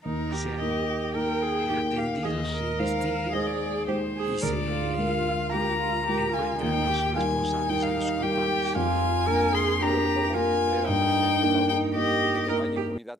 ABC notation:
X:1
M:4/4
L:1/16
Q:1/4=111
K:Eb
V:1 name="Violin"
B4 e4 g6 f2 | e4 f4 e d3 c4 | d4 f4 b6 a2 | g4 a4 g f3 g4 |
a6 c'2 b4 a4 | g6 g2 e4 z4 |]
V:2 name="Cello"
E2 G6 B2 A2 G2 G2 | A2 B6 A4 G2 A2 | B2 F6 G2 F2 G2 F2 | E2 G2 F2 E6 G4 |
F4 B2 A2 G4 F4 | E4 D2 E2 G4 B2 G2 |]
V:3 name="Grand piano"
E,,4 [B,EB]4 [B,EB]4 [B,EB]4 | E,,4 [A,Ec]4 [A,Ec]4 [A,Ec]4 | D,,4 [A,FB]4 [A,FB]4 [A,FB]4 | E,,4 [G,EB]4 [G,EB]4 [G,EB]4 |
F,,4 [B,DB]4 [B,DB]4 [B,DB]4 | G,,4 [B,EB]4 [B,EB]4 [B,EB]4 |]